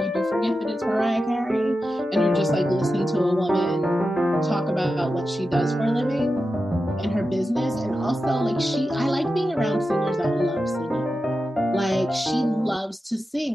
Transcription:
grand piano
0.00 D5
0.15 E4 C5
0.32 F4 A#4
0.48 E4
0.65 D4
0.82 C4 A4
0.99 G4
1.16 A#3
1.50 A3 A4
1.82 C4
1.99 D4
2.16 F3 D4 D5
2.32 D#3
2.49 D3
2.65 C3
2.82 D3 F4
2.98 D#3
3.16 F3
3.49 G3 D#4 G4
3.66 D#3
3.83 F3 D4 A#4
4.00 G3
4.16 F3 C4 C5
4.33 D#3 D#5
4.50 D5
4.68 C5
4.84 D3 A#4
5.01 C3
5.18 A4
5.52 D3 A#3 G4
5.86 A#4
6.02 C5
6.19 B2 B3 D5
6.36 A2
6.54 G2 D#5
6.71 F2
6.87 G2 D4 D5
7.05 A2
7.22 B2
7.55 C3 D#4 C5
7.73 A2
7.89 A#2
8.06 C3
8.23 C#3 G4 E5
8.40 F4
8.56 D3 E4
8.74 D4
8.90 C#3 E4
9.07 F4
9.24 E3 G4
9.57 D3 A4 D5
9.73 F4
9.90 D#3 G4 C5
10.07 A4
10.24 D3 F4 D#5
10.40 D5
10.56 A#2 C5
10.74 A#4
10.90 C3 D#4 C5
11.06 D5
11.24 C3 D#5
11.56 A#2 D4 F5
11.74 D5
11.91 C3 C4 D#5
12.08 F5
12.26 D#3 D#4 G5
12.43 D4
12.60 C4

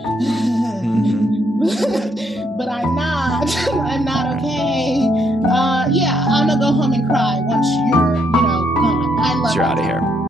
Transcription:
felt piano
0.04 A2 A5
0.93 G#3 A3 C#4
1.88 C#5
2.36 E5
2.83 E2 B5
3.26 B2 A5
3.71 D3 G#5
4.14 B2 F#5
4.57 E5
5.00 A3 E5
5.42 F#2 F#5
5.86 C#3
6.27 A3 G#5
6.68 C#3
7.10 F#5
7.52 C#4 A5
7.92 E2 D6
8.33 B2 C#6
8.76 D3 B5
9.17 B2 A5
9.59 G5
10.01 G3 G5

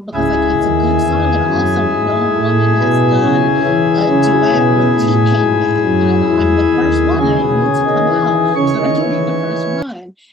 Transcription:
pipe organ
0.14 C#1 C#2 E4 G#4
0.60 D#2
1.03 E2
1.47 F#2
1.91 G#2
2.35 A2
2.79 B2
3.22 C#3
3.65 E3
4.09 C#3
4.51 B2
4.95 A2
5.39 G#2
5.83 F#2
6.29 E2
6.74 D#2
7.19 C#3 G#4
7.41 B2
7.63 C#3
7.86 D#3
8.09 E3
8.56 C#3 C#5
8.79 D#3
9.01 E3

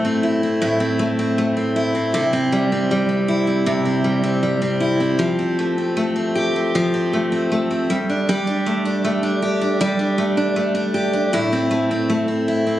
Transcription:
steel-string acoustic guitar
Already playing: A2 A3 E4
0.05 C4
0.23 E4
0.43 C4
0.62 A2 E4
0.80 C4
0.99 A3
1.19 C4
1.38 A3
1.57 C4
1.76 E4
1.95 C4
2.14 C3 E4
2.33 C4
2.52 G3
2.72 C4
2.91 G3
3.09 C4
3.28 E4
3.47 C4
3.66 C3 E4
3.85 C4
4.04 G3
4.24 C4
4.43 G3
4.62 C4
4.80 E4
5.00 C4
5.19 F3 G4
5.39 C4
5.59 A3
5.78 C4
5.97 A3
6.16 C4
6.35 G4
6.56 C4
6.75 F3 G4
6.94 C4
7.13 A3
7.32 C4
7.52 A3
7.71 C4
7.90 G3
8.10 D4
8.29 G3 G4
8.47 D4
8.66 A3
8.85 D4
9.05 A3
9.23 D4
9.42 G4
9.61 D4
9.81 G3 G4
9.99 D4
10.18 A3
10.37 D4
10.56 A3
10.75 D4
10.94 G4
11.13 D4
11.33 A2 E4
11.53 C4
11.71 A3
11.91 C4
12.10 A3
12.28 C4
12.48 E4
12.67 C4

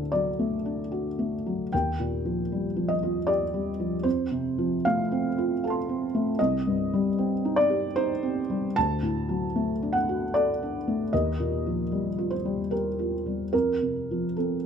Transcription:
felt piano
Already playing: D2 A2 D3 A4
0.12 F#3 D5
0.39 A3
0.65 D4
0.92 F#4
1.19 A3
1.46 F#3
1.73 D#2 G5
2.00 A#2
2.25 F3
2.52 G3
2.76 F3
2.88 D#5
3.03 F4
3.27 G4 D5
3.54 G3
3.80 F3
4.03 F2 C5
4.31 C3
4.58 F3
4.85 A3 F5
5.12 C4
5.38 F4
5.64 A4 F5 A5
5.70 C6
5.89 C4
6.15 A3
6.39 C2 D#5
6.67 G2
6.93 G3
7.18 C4
7.45 D#4
7.56 D5
7.70 G4
7.96 D#4 C5
8.23 C4
8.50 G3
8.76 D2 A5
9.03 A2
9.29 F#3
9.56 A3
9.82 D4
9.93 F#5
10.09 F#4
10.34 A4 D5
10.63 D4
10.88 A3
11.13 D#2 D#5
11.40 A#2
11.66 F3
11.92 G3
12.18 F4
12.30 C5
12.45 G3
12.71 G4 A#4
12.99 F4
13.26 G3
13.53 F2 A#4
13.82 C3
14.11 F3
14.37 C4 A4

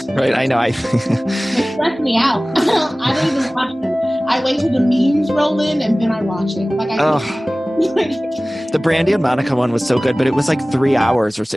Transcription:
nylon-string guitar
0.08 C3 D5
0.28 C4 E4
0.49 C4
0.69 C4 E4
0.84 C5
1.05 C4 E4
1.25 G3
1.43 C4 E4
1.59 A4
1.81 C4 E4
1.98 C4
2.17 C4 E4
2.34 E3 G4
2.53 C4 E4
2.73 C4
2.90 C4 E4
3.09 C5
3.31 C4 E4
3.50 E4
3.68 C4 E4
3.83 E5
4.02 C4 E4
4.20 C4
4.39 C4 E4
4.58 A2 D5
4.76 G3 E4
4.96 G3
5.14 G3 E4
5.29 C5
5.49 G3 E4
5.66 E3
5.84 G3 E4
6.02 A4
6.20 G3 E4
6.38 G3
6.56 G3 E4
6.70 C3 G4
6.91 A3 E4
7.09 A3
7.29 A3 E4
7.47 C5
7.66 A3 E4
7.84 C4
8.02 A3 E4
8.38 A3 E4
8.55 A3
8.75 A3 E4
8.90 F2 D5
9.09 C4 D4
9.26 C4
9.42 C4 D4
9.81 C4 D4
9.97 C3 B5
10.16 C4 D4
10.32 A5
10.51 C4 D4
10.68 C4
10.86 C4 D4
11.01 F2 G5

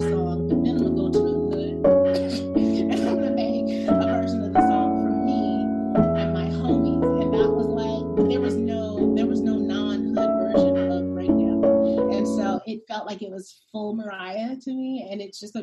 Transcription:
felt piano
Already playing: E2 G#4
0.50 B3 C#4 E4
0.81 F#4
1.14 G#4
1.84 F#2 C#5
2.54 A3 C#4 E4
3.88 F#2 E5
4.55 A3 C#4 E4 F#5
5.95 E2 E5
6.67 B3 C#4 E4
7.02 B4
7.33 A4
7.39 G#4
8.17 F#2 G#4
8.97 A3 C#4 F#4 G#4
10.17 E5
10.54 F#2 C#5
11.28 A3 C#4 E4
11.63 C#5
11.98 B4

